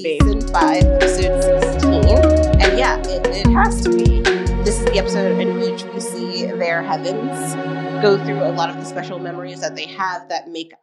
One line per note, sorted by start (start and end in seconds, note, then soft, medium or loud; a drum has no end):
0.20 0.59 D#1 loud
0.20 3.42 D#3 medium
0.20 1.82 C#4 loud
0.20 3.42 C#4 medium
0.20 3.42 F#4 medium
0.20 1.79 C#5 loud
0.20 kick loud
0.20 closed hi-hat medium
0.41 closed hi-hat medium
0.47 closed hi-hat medium
0.54 closed hi-hat medium
0.61 2.22 D#4 medium
0.61 closed hi-hat medium
0.68 closed hi-hat medium
0.74 closed hi-hat medium
0.81 1.20 D#1 loud
0.81 kick loud
0.81 closed hi-hat medium
1.01 2.63 F#4 medium
1.01 clap loud
1.01 closed hi-hat medium
1.22 1.74 D#1 loud
1.22 closed hi-hat medium
1.42 closed hi-hat medium
1.62 cross-stick medium
1.62 closed hi-hat medium
1.72 2.01 D#2 loud
1.72 closed hi-hat soft
1.82 3.45 C#4 loud
1.82 3.00 D#5 loud
1.82 closed hi-hat medium
2.03 2.45 D#2 loud
2.03 kick loud
2.03 closed hi-hat medium
2.03 open hi-hat medium
2.10 closed hi-hat medium
2.16 closed hi-hat medium
2.23 3.45 D#4 medium
2.23 closed hi-hat medium
2.30 closed hi-hat medium
2.37 closed hi-hat medium
2.43 2.53 A#1 loud
2.43 closed hi-hat medium
2.54 3.41 D#1 loud
2.54 kick medium
2.64 3.45 F#4 loud
2.64 clap loud
2.64 closed hi-hat medium
2.84 closed hi-hat medium
3.04 closed hi-hat medium
3.25 cross-stick medium
3.25 closed hi-hat medium
3.35 closed hi-hat soft
3.45 3.77 F#1 loud
3.45 6.66 F#3 medium
3.45 6.66 A#3 medium
3.45 5.88 A#3 loud
3.45 6.66 A#4 medium
3.45 kick loud
3.45 closed hi-hat medium
3.65 closed hi-hat medium
3.72 3.85 A#1 loud
3.72 closed hi-hat medium
3.79 closed hi-hat medium
3.85 6.29 F4 medium
3.85 closed hi-hat medium
3.92 closed hi-hat medium
3.99 closed hi-hat medium
4.05 4.25 F1 loud
4.05 kick loud
4.05 closed hi-hat medium
4.26 6.69 F#4 loud
4.26 clap loud
4.26 closed hi-hat medium
4.46 5.05 F#1 loud
4.46 closed hi-hat medium
4.66 closed hi-hat medium
4.87 cross-stick medium
4.87 closed hi-hat medium
4.97 closed hi-hat soft
6.69 10.04 D#3 medium
6.69 10.04 C#4 medium
6.69 10.04 F#4 medium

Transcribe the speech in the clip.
be. season five, episode 16. And yeah, it, it has to be. This is the episode in which we see their heavens go through a lot of the special memories that they have that make